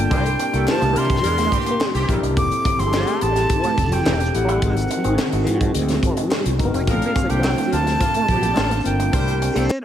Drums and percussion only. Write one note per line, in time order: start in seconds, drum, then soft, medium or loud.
0.11 kick loud
0.11 closed hi-hat medium
0.26 closed hi-hat medium
0.39 closed hi-hat medium
0.54 closed hi-hat soft
0.68 snare loud
0.68 clap loud
0.82 closed hi-hat soft
0.96 closed hi-hat medium
1.10 kick medium
1.10 closed hi-hat soft
1.24 closed hi-hat loud
1.38 snare soft
1.38 closed hi-hat medium
1.52 kick medium
1.52 closed hi-hat medium
1.66 closed hi-hat medium
1.81 snare loud
1.81 clap medium
1.95 closed hi-hat medium
2.09 kick medium
2.09 closed hi-hat medium
2.23 closed hi-hat medium
2.37 kick loud
2.37 closed hi-hat medium
2.51 closed hi-hat medium
2.65 kick loud
2.65 closed hi-hat medium
2.79 closed hi-hat medium
2.94 snare loud
2.94 clap loud
3.07 closed hi-hat medium
3.21 closed hi-hat medium
3.36 snare soft
3.36 closed hi-hat soft
3.50 kick loud
3.50 closed hi-hat loud
3.64 closed hi-hat medium
3.78 kick medium
3.78 closed hi-hat medium
3.92 closed hi-hat medium
4.06 snare loud
4.06 clap medium
4.20 closed hi-hat medium
4.35 closed hi-hat medium
4.49 closed hi-hat medium
4.62 kick loud
4.62 closed hi-hat medium
4.77 closed hi-hat medium
4.91 closed hi-hat medium
5.04 closed hi-hat medium
5.18 snare loud
5.18 clap loud
5.32 closed hi-hat medium
5.47 closed hi-hat medium
5.61 kick medium
5.61 closed hi-hat medium
5.75 closed hi-hat loud
5.88 snare soft
5.88 closed hi-hat medium
6.03 kick medium
6.03 closed hi-hat medium
6.17 closed hi-hat medium
6.31 snare loud
6.31 clap medium
6.46 closed hi-hat medium
6.59 kick medium
6.59 closed hi-hat medium
6.74 closed hi-hat medium
6.87 kick loud
6.87 closed hi-hat medium
7.02 closed hi-hat medium
7.16 kick loud
7.16 closed hi-hat medium
7.30 closed hi-hat medium
7.44 snare loud
7.44 clap loud
7.58 closed hi-hat medium
7.73 closed hi-hat medium
7.87 snare soft
7.87 closed hi-hat medium
8.01 kick loud
8.01 closed hi-hat loud
8.14 closed hi-hat medium
8.28 kick medium
8.28 closed hi-hat medium
8.43 closed hi-hat medium
8.57 snare loud
8.57 clap medium
8.71 closed hi-hat medium
8.85 closed hi-hat medium
9.00 closed hi-hat medium
9.13 kick loud
9.13 closed hi-hat medium
9.28 closed hi-hat medium
9.42 closed hi-hat medium
9.56 closed hi-hat soft